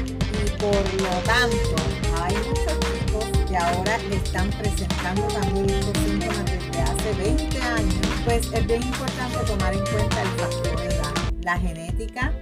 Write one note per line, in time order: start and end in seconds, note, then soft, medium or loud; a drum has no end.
0.00 1.23 G1 medium
0.00 1.21 F3 medium
0.00 1.21 G3 medium
0.00 0.69 C4 loud
0.00 1.21 C4 medium
0.08 closed hi-hat medium
0.21 0.27 G3 medium
0.21 kick loud
0.21 snare medium
0.21 closed hi-hat medium
0.34 0.41 G3 medium
0.34 snare medium
0.34 closed hi-hat soft
0.47 0.54 D4 medium
0.47 kick medium
0.47 closed hi-hat loud
0.60 snare medium
0.60 closed hi-hat soft
0.73 0.77 A#3 medium
0.73 snare medium
0.73 closed hi-hat medium
0.86 0.93 G3 medium
0.86 snare medium
0.86 closed hi-hat soft
0.99 1.27 C5 loud
0.99 snare loud
0.99 closed hi-hat medium
0.99 mid tom medium
1.12 1.19 D4 medium
1.12 snare medium
1.12 closed hi-hat medium
1.25 9.58 C2 medium
1.25 9.56 C3 medium
1.25 9.56 G3 medium
1.25 11.30 A#3 medium
1.25 1.32 C4 medium
1.25 9.56 D#4 medium
1.25 1.74 A#4 loud
1.25 1.77 A#4 loud
1.25 11.30 D5 medium
1.25 kick loud
1.25 closed hi-hat medium
1.25 crash loud
1.25 tambourine soft
1.25 impact medium
1.38 tambourine soft
1.51 1.61 C4 medium
1.51 open hi-hat medium
1.64 1.68 C5 medium
1.64 closed hi-hat medium
1.64 mid tom medium
1.64 tambourine medium
1.77 1.89 G4 loud
1.77 1.89 G4 medium
1.77 snare loud
1.77 closed hi-hat medium
1.77 tambourine soft
1.91 1.97 C4 loud
1.91 closed hi-hat soft
1.91 tambourine soft
2.04 2.08 D#4 medium
2.04 2.31 G#4 medium
2.04 2.28 G#4 medium
2.04 open hi-hat medium
2.16 closed hi-hat medium
2.16 tambourine medium
2.30 2.36 C4 medium
2.30 3.04 A#4 loud
2.30 3.08 A#4 loud
2.30 kick loud
2.30 closed hi-hat medium
2.30 tambourine soft
2.43 2.49 C4 medium
2.43 tambourine soft
2.56 2.62 G4 medium
2.56 open hi-hat medium
2.69 closed hi-hat medium
2.69 tambourine medium
2.82 2.86 D#4 medium
2.82 snare loud
2.82 closed hi-hat medium
2.82 tambourine soft
2.95 3.01 C4 medium
2.95 closed hi-hat soft
2.95 tambourine soft
3.08 4.08 G4 medium
3.08 4.09 G4 medium
3.08 kick loud
3.08 open hi-hat medium
3.21 3.28 G4 medium
3.21 closed hi-hat medium
3.21 tambourine medium
3.34 3.41 C4 medium
3.34 kick loud
3.34 closed hi-hat medium
3.34 tambourine medium
3.47 tambourine soft
3.60 3.70 C4 medium
3.60 open hi-hat medium
3.73 3.77 C5 medium
3.73 closed hi-hat medium
3.73 mid tom medium
3.73 tambourine medium
3.86 snare loud
3.86 closed hi-hat medium
3.86 tambourine soft
3.99 4.06 C4 loud
3.99 closed hi-hat soft
3.99 tambourine soft
4.12 4.16 D#4 medium
4.12 kick loud
4.12 open hi-hat medium
4.25 closed hi-hat medium
4.25 tambourine medium
4.38 4.45 C4 medium
4.38 kick loud
4.38 closed hi-hat medium
4.38 tambourine soft
4.51 4.58 C4 medium
4.51 tambourine soft
4.64 4.71 G4 medium
4.64 kick medium
4.64 open hi-hat medium
4.77 closed hi-hat medium
4.77 tambourine medium
4.90 4.94 D#4 medium
4.90 snare loud
4.90 closed hi-hat medium
4.90 tambourine medium
5.03 5.10 C4 medium
5.03 closed hi-hat soft
5.03 tambourine soft
5.16 5.41 G#4 loud
5.16 5.44 G#4 loud
5.16 open hi-hat medium
5.16 mid tom loud
5.29 5.36 G4 medium
5.29 closed hi-hat medium
5.29 tambourine medium
5.42 5.49 C4 medium
5.42 5.96 G4 loud
5.42 5.91 G4 loud
5.42 kick loud
5.42 closed hi-hat medium
5.42 tambourine soft
5.56 tambourine soft
5.68 5.79 C4 medium
5.68 open hi-hat medium
5.82 5.86 C5 medium
5.82 closed hi-hat medium
5.82 mid tom medium
5.82 tambourine medium
5.94 6.20 D#4 loud
5.94 6.19 D#4 loud
5.94 snare loud
5.94 closed hi-hat medium
5.94 tambourine soft
6.08 6.14 C4 loud
6.08 closed hi-hat soft
6.08 tambourine soft
6.20 6.25 D#4 medium
6.20 6.45 F4 loud
6.20 open hi-hat medium
6.34 closed hi-hat medium
6.34 tambourine medium
6.46 6.54 C4 medium
6.46 7.26 G4 loud
6.46 7.21 G4 loud
6.46 kick loud
6.46 closed hi-hat medium
6.46 tambourine soft
6.60 6.67 C4 medium
6.60 tambourine soft
6.73 6.80 G4 medium
6.73 open hi-hat medium
6.86 closed hi-hat medium
6.86 tambourine medium
6.99 7.03 D#4 medium
6.99 snare loud
6.99 closed hi-hat medium
6.99 tambourine medium
7.12 7.19 C4 medium
7.12 closed hi-hat soft
7.12 tambourine soft
7.25 8.29 D#4 medium
7.25 8.26 D#4 medium
7.25 kick loud
7.25 open hi-hat medium
7.38 7.45 G4 medium
7.38 closed hi-hat medium
7.38 tambourine medium
7.51 7.58 C4 medium
7.51 kick loud
7.51 closed hi-hat medium
7.51 tambourine medium
7.64 tambourine soft
7.77 7.87 C4 medium
7.77 open hi-hat medium
7.90 7.94 C5 medium
7.90 closed hi-hat medium
7.90 mid tom loud
7.90 tambourine medium
8.03 snare loud
8.03 closed hi-hat medium
8.03 tambourine medium
8.16 8.23 C4 loud
8.16 closed hi-hat soft
8.16 tambourine soft
8.29 8.34 D#4 medium
8.29 kick loud
8.29 open hi-hat medium
8.43 closed hi-hat medium
8.43 tambourine medium
8.56 8.62 C4 medium
8.56 kick loud
8.56 closed hi-hat medium
8.56 tambourine medium
8.69 8.76 C4 medium
8.69 tambourine soft
8.82 8.89 G4 loud
8.82 kick medium
8.82 open hi-hat medium
8.95 closed hi-hat soft
8.95 tambourine medium
9.08 9.12 D#4 medium
9.08 snare loud
9.08 closed hi-hat medium
9.08 tambourine medium
9.21 9.31 D#4 loud
9.21 closed hi-hat soft
9.21 tambourine soft
9.34 9.46 D#5 loud
9.34 open hi-hat medium
9.34 mid tom loud
9.47 9.54 C4 medium
9.47 closed hi-hat medium
9.47 tambourine medium
9.60 11.30 A#1 medium
9.60 11.30 G#3 medium
9.60 9.79 A#3 loud
9.60 9.67 A#3 medium
9.60 10.09 D5 loud
9.60 10.14 D5 loud
9.60 kick loud
9.60 closed hi-hat medium
9.60 tambourine medium
9.73 tambourine soft
9.86 9.96 A#3 medium
9.86 open hi-hat medium
9.99 10.03 A#4 medium
9.99 closed hi-hat medium
9.99 mid tom loud
9.99 tambourine medium
10.12 10.23 A#4 loud
10.12 10.37 A#4 loud
10.12 10.40 A#4 loud
10.12 snare loud
10.12 clap medium
10.12 closed hi-hat medium
10.12 tambourine medium
10.25 10.32 A#3 loud
10.25 closed hi-hat soft
10.25 tambourine soft
10.38 10.42 D4 medium
10.38 10.49 F4 loud
10.38 10.63 C5 loud
10.38 10.66 C5 loud
10.38 open hi-hat medium
10.51 closed hi-hat medium
10.51 tambourine medium
10.64 10.71 A#3 medium
10.64 10.83 F4 loud
10.64 11.30 D5 loud
10.64 kick loud
10.64 closed hi-hat medium
10.64 tambourine medium
10.77 10.84 A#3 medium
10.77 tambourine soft
10.90 10.97 F4 medium
10.90 open hi-hat medium
11.04 closed hi-hat medium
11.04 tambourine medium
11.17 11.21 D4 medium
11.17 11.30 F4 loud
11.17 snare loud
11.17 clap loud
11.17 closed hi-hat medium
11.17 tambourine medium